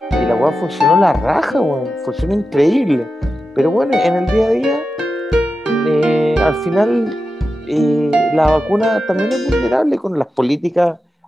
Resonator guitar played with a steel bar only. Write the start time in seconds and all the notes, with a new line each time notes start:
Already playing: G5
0.12 F#5
0.80 A5
3.93 F#5
4.29 D5
4.64 C#5
4.99 C5
5.33 A#4
5.66 G4
6.02 F4
6.37 G4
8.13 F5
8.48 D5
8.83 C5
9.19 C5
9.52 A#4